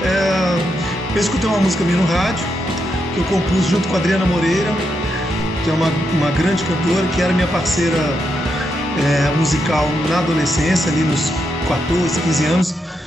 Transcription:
<<
  \new Staff \with { instrumentName = "Tonewheel organ" } { \time 4/4 \key e \mixolydian \tempo 4 = 114 << { r1 | r1 | r1 | <gis' e'''>1 |
<b' d'''>2 <b' cis'''>2 | <gis' e'''>1 | } \\ { r1 | r1 | r1 | fis''1~ |
fis''2 a''2 | fis''1 | } >> }
  \new Staff \with { instrumentName = "Overdriven electric guitar" } { \time 4/4 \key e \mixolydian d8 b8 fis'8 a'8 a8 e'8 b8 e'8 | e8 b8 e'8 gis'8 e'8 b8 fis8 b8 | d8 b8 fis'8 a'8 a8 e'8 b8 e'8 | e8 b8 e'8 gis'8 e'8 b8 fis8 b8 |
d8 b8 fis'8 a'8 a8 e'8 b8 e'8 | e8 b8 e'8 gis'8 e'8 b8 fis8 b8 | }
  \new Staff \with { instrumentName = "Distorted electric guitar" } { \time 4/4 \key e \mixolydian <d a d' fis'>8 <a d' fis'>8 <d a d' fis'>8 <a d' fis'>8 <a, e a cis' e'>8 <a cis' e'>8 <e a cis' e'>8 <a cis' e'>8 | <e, b, e gis b e'>8 <e gis b e'>8 <e, b, e gis b e'>8 <e gis b e'>8 <e, b, e gis b e'>8 <e gis b e'>8 <e gis b e'>8 <e gis b e'>8 | <d a d' fis'>8 <a d' fis'>8 <d a d' fis'>8 <a d' fis'>8 <a, e a cis' e'>8 <a cis' e'>8 <e a cis' e'>8 <a cis' e'>8 | <e, b, e gis b e'>8 <e gis b e'>8 <e, b, e gis b e'>8 <e gis b e'>8 <e, b, e gis b e'>8 <e gis b e'>8 <e gis b e'>8 <e gis b e'>8 |
<d a d' fis'>8 <a d' fis'>8 <d a d' fis'>8 <a d' fis'>8 <a, e a cis' e'>8 <a cis' e'>8 <e a cis' e'>8 <a cis' e'>8 | <e, b, e gis b e'>8 <e gis b e'>8 <e, b, e gis b e'>8 <e gis b e'>8 <e, b, e gis b e'>8 <e gis b e'>8 <e gis b e'>8 <e gis b e'>8 | }
  \new Staff \with { instrumentName = "Picked electric bass" } { \clef bass \time 4/4 \key e \mixolydian d,8 d,8 d,8 b,,8 a,,8 a,,8 d,4 | e,,8 e,,8 e,,8 e,,8 e,,8 e,,8 e,4 | d,8 d,8 d,8 b,,8 a,,8 a,,8 a,,4 | e,,8 e,,8 e,,8 e,,8 e,,8 e,,8 cis,4 |
d,8 d,8 d,8 b,,8 a,,8 a,,8 d,4 | e,,8 e,,8 e,,8 e,,8 e,,8 e,,8 e,4 | }
  \new DrumStaff \with { instrumentName = "Drums" } \drummode { \time 4/4 <hho bd>8 hho8 <hho sn>8 <hho bd>8 <hho bd>8 <hho bd>8 <hho sn>8 hho8 | <hho bd>8 hho8 <hho sn>8 <hho bd>8 <hho bd>8 <hho bd>8 <hho sn>8 hho8 | <hho bd>8 hho8 <hho sn>8 <hho bd>8 <hho bd>8 <hho bd>8 <hho sn>8 hho8 | <hho bd>8 hho8 <hho sn>8 <hho bd>8 <hho bd>8 <hho bd>8 <hho sn>8 hho8 |
<hho bd>8 hho8 <hho sn>8 <hho bd>8 <hho bd>8 <hho bd>8 <hho sn>8 hho8 | <hho bd>8 hho8 <hho sn>8 <hho bd>8 <hho bd>8 <hho bd>8 <hho sn>8 hho8 | }
>>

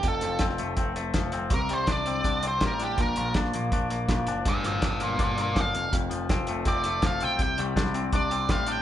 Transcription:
<<
  \new Staff \with { instrumentName = "Lead electric guitar" } { \time 4/4 \key f \mixolydian \tempo 4 = 163 a'4 r2. | bes'8 c''8 d''4. c''8 bes'8 g'8 | bes'4 r2. | <d'' f''>8 <d'' f''>8 <d'' f''>8 <bes' d''>8 <bes' d''>8 <bes' d''>8 f''4 |
r2 d''4 f''8 g''8 | g''8 r4. d''4 f''8 g''8 | }
  \new Staff \with { instrumentName = "Clean electric guitar" } { \time 4/4 \key f \mixolydian f,8 f8 c'8 a8 c'8 a8 f8 c'8 | c8 g8 d'8 c'8 d'8 c'8 g8 d'8 | bes,8 f8 d'8 bes8 d'8 bes8 f8 d'8 | g,8 f8 d'8 bes8 d'8 bes8 f8 f,8 |
f,8 f8 c'8 a8 c'8 a8 f8 c'8 | c8 g8 d'8 c'8 d'8 c'8 g8 d'8 | }
  \new Staff \with { instrumentName = "Picked electric bass" } { \clef bass \time 4/4 \key f \mixolydian f,,8 f,,8 f,,8 f,,8 f,,4 f,,8 f,,8 | c,8 c,8 c,4 c,4 a,,4 | bes,,8 bes,,8 bes,,8 bes,,8 bes,,4 bes,,8 fis,,8 | g,,8 g,,8 g,,4 g,,4 g,,8 f,,8 |
f,,8 f,,8 f,,8 f,,8 f,,4 f,,8 b,,8 | c,8 c,8 c,4 c,4 a,,4 | }
  \new DrumStaff \with { instrumentName = "Drums" } \drummode { \time 4/4 <hh bd>8 <hh sn>8 <hh bd sn>16 sn16 hh8 <hh bd>8 hh8 <hh bd sn>8 hh8 | <hh bd>8 hh8 <hh bd sn>8 hh8 <hh bd>8 hh8 <hh bd sn>8 hh8 | <hh bd>8 hh8 <hh bd sn>16 sn16 hh8 <hh bd>8 hh8 <hh bd sn>8 hh8 | <hh bd>8 <hh sn>8 <hh bd sn>8 hh8 <hh bd>8 hh8 <hh bd sn>8 hh8 |
<hh bd>8 hh8 <hh bd sn>8 hh8 <hh bd>8 hh8 <hh bd sn>8 hh8 | <hh bd>8 hh8 <hh bd sn>16 sn16 hh8 <hh bd>8 hh8 <hh bd sn>8 hh8 | }
>>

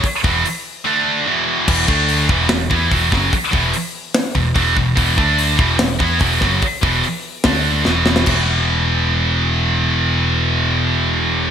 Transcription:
<<
  \new Staff \with { instrumentName = "Distorted electric guitar" } { \clef bass \time 4/4 \key d \mixolydian \tempo 4 = 146 r8 <e, b, e>8 r4 <d a d'>4 <e, b, e>4 | <e, b, e>8 <d a d'>4 <e, b, e>8 <e, b,>8 <e b e'>8 <e, b, e>8 <fis, cis fis>8 | r8 <e, b, e>8 r4. <e, b,>8 <e, b, e>8 <e, b,>8 | <e, b, e>8 <d a d'>4 <e, b, e>8 <e, b,>8 <e b e'>8 <e, b, e>8 <fis, cis fis>8 |
r8 <e, b, e>8 r4 <d a d'>4 <e, b, e>4 | <e, b, e>1~ | <e, b, e>1 | }
  \new Staff \with { instrumentName = "Picked electric bass" } { \clef bass \time 4/4 \key d \mixolydian r8 e,,8 r2. | e,,8 d,4 e,,8 e,,8 e,8 e,,8 fis,,8 | r8 e,,8 r4. e,,8 e,,8 e,,8 | e,,8 d,4 e,,8 e,,8 e,8 e,,8 fis,,8 |
r8 e,,8 r4 d,4 e,,4 | e,,1~ | e,,1 | }
  \new DrumStaff \with { instrumentName = "Drums" } \drummode { \time 4/4 <hho bd>8 bd8 hho4 r4 r4 | <cymc bd>8 bd8 hho8 bd8 <hho sn>8 bd8 <hho bd>8 <bd sn>8 | <hho bd>8 bd8 hho4 <hho sn>8 bd8 <hho bd>8 bd8 | <hho bd>8 bd8 hho8 bd8 <hho sn>8 bd8 <hho bd>8 <bd sn>8 |
<hho bd>8 bd8 hho4 <hho bd sn>4 sn8 sn16 sn16 | <cymc bd>4 r4 r4 r4 | r4 r4 r4 r4 | }
>>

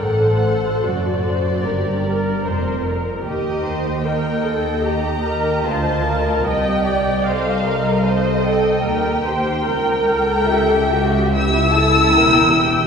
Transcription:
<<
  \new Staff \with { instrumentName = "Violin section" } { \time 4/4 \key c \dorian \tempo 4 = 75 fis''4 d''2~ d''8 r8 | ees''4 g''4 bes''4 a''4 | g''4 f''4 ees''4. r8 | g''2 e'''2 | }
  \new Staff \with { instrumentName = "Viola section" } { \time 4/4 \key c \dorian a'4 fis'4 g'8 bes'8 c''8 bes'8 | g'8 c''8 bes'8 a'8 g'8 bes'8 c''8 bes'8 | ees''8 d''8 c''8 bes'8 c''8 a'8 bes'8 c''8 | ais'4 a'8 g'8 g'8 a'8 ais'8 g'8 | }
  \new Staff \with { instrumentName = "Violin section" } { \time 4/4 \key c \dorian << { c''2 bes'2 | bes'4 ees''2. | ees''8 ees''4. c''8 g''4.~ | g''4 e''4 e''8 a''8 g''8 g''8 | } \\ { a'4 a'8 c''8 bes'2 | g'4 bes'8 a'8 g'8 g'8 f'4 | g'4 a'2 g'4 | ais'8 a'8 g'8 fis'8 e'2 | } >> }
  \new Staff \with { instrumentName = "Cello section" } { \clef bass \time 4/4 \key c \dorian a,4 fis,4 g,4 f,4 | ees,2. d,4 | c,2. ees,4 | cis,2. e,4 | }
  \new Staff \with { instrumentName = "Double bass section" } { \clef bass \time 4/4 \key c \dorian a,,4 fis,,4 g,,4 f,,4 | ees,2. d,4 | c,2. ees,4 | cis,2. e,,4 | }
>>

